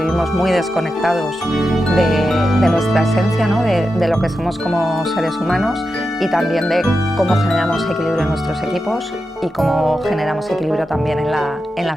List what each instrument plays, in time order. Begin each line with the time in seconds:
Already playing: french horn section A3
0.08 double bass section D2, cello section D2, french horn section G4, violin section G5, glockenspiel C#6
0.53 viola section A3 E4, violin section G4
0.97 viola section A3 E4, violin section G4 A5
1.41 double bass section F#1, cello section F#2, french horn section A3 F#4, viola section A3 D4, violin section F#4 F#5, glockenspiel D6
1.85 viola section A3 D4, violin section F#4 A5, glockenspiel F#6
2.29 double bass section G1, cello section G2, viola section B3 D4, french horn section B3 E4, violin section B4 G5, glockenspiel E6
2.67 glockenspiel D6
2.76 double bass section A1, cello section A2, french horn section A3, viola section A3 A4, violin section E5, glockenspiel C#6
4.13 double bass section F#1, cello section F#2, french horn section A3 D4, glockenspiel D6
4.59 viola section A3 A4, violin section D5 A5, glockenspiel F#6
5.05 viola section A3 A4, violin section D5, glockenspiel E6
5.28 glockenspiel D6
5.50 double bass section B1, cello section B2, violin section F#5, glockenspiel F#6
5.94 viola section B3 A4, violin section D5, glockenspiel A6
6.39 viola section B3 A4, violin section D5, glockenspiel G6
6.62 glockenspiel F#6
6.84 double bass section G1, cello section G2, french horn section B3 E4, viola section B3 B4, violin section E5 G5, glockenspiel D6
7.28 double bass section G#1, cello section G#2, viola section B3 G#4, french horn section D4, violin section D5 F5, glockenspiel E6
7.51 glockenspiel F6
7.73 double bass section A1, cello section A2, french horn section A3 G4, viola section A3 G4, violin section E5, glockenspiel C#6
8.18 double bass section D2, cello section D3, french horn section F#4, violin section F#5, glockenspiel D6
8.65 viola section A3 F#4, violin section D5
9.11 viola section A3 F#4, violin section D5
9.36 bassoon A3
9.58 double bass section E1, cello section E2, bassoon C#4, triangle
9.81 bassoon B3
10.03 bassoon G#3, viola section G#4, violin section B4 E5
10.48 bassoon F#3, viola section G#4, violin section B4 E5
10.70 bassoon G#3
10.92 double bass section E1, cello section E2, bassoon A3
11.36 viola section F#4, violin section C#5 F#5
11.80 viola section F#4, violin section C#5 F#5